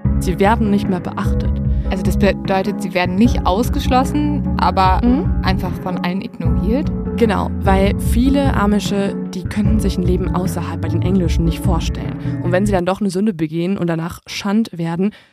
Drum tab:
CC |x---------------|----------------|----------------|----------------|
HH |xxxxxxxxxxxxxxxx|xxxxxxxxxxxxxxxx|xxxxxxxxxxxxxxxx|xxxxxxxxxxxxxxxx|
SD |----o-------o---|----o-------o---|----o-------o---|----o-----o-o---|
BD |o-----o-o-o-----|o-o-----o-o-----|o-----o-o-o-----|o-o-----o-o-----|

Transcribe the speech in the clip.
Sie werden nicht mehr beachtet. Also das bedeutet, sie werden nicht ausgeschlossen, aber Mhm. einfach von allen ignoriert. Genau, weil viele Amische, die könnten sich ein Leben außerhalb bei den Englischen nicht vorstellen. Und wenn sie dann doch eine Sünde begehen und danach Schand werden,